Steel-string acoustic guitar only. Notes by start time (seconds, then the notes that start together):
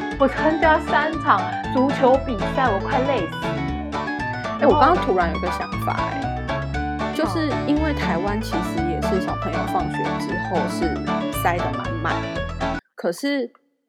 0.00 D4 F#4
0.11 A2
0.37 D3 A3 D4 F#4
0.50 D4 F#4
0.62 D3
0.88 D3 A3 D4 F#4
1.00 D4 F#4
1.13 C#3
1.39 G2
1.64 A2
1.89 E3 A3 C#4 E4
2.02 C#4 E4
2.14 E2
2.39 E3 A3 C#4 E4
2.65 A2
2.91 E3 A3 C#4 E4
3.05 C#4 E4
3.17 E2
3.42 E3 A3 C#4 E4
3.55 C#4 E4
3.68 D3
3.92 D3 A3 D4 F#4
4.06 D4 F#4
4.19 B2
4.44 A2
4.69 G2
4.94 D3 G3 B3 G4
5.08 B3 G4
5.20 F#2
5.46 G2
5.72 A2
5.97 E3 A3 C#4 E4
6.11 C#4 E4
6.22 B2
6.49 C#3
6.74 D3
6.99 D3 A3 D4 F#4
7.13 D4 F#4
7.25 A2
7.50 D3 A3 D4 F#4
7.76 D3
8.02 F#3 A3 D4 E4
8.15 D4 E4
8.27 A2
8.52 F#3 A3 D4 E4
8.66 D4 E4
8.77 D3
9.02 F#3 A3 D4 E4
9.17 D4 E4
9.28 A2
9.53 F#3 A3 D4 E4
9.67 D4 E4
9.80 D3
10.04 F#3 A3 D4 E4
10.18 D4 E4
10.29 A2
10.55 F#3 A3 D4 E4
10.69 D4 E4
10.82 D3
11.07 F#3 A3 D4 E4
11.20 D4 E4
11.33 C#3
11.59 B2
11.85 A2
12.09 E3 A3 C#4 E4
12.35 E2
12.61 E3 A3 C#4 E4
12.74 C#4 E4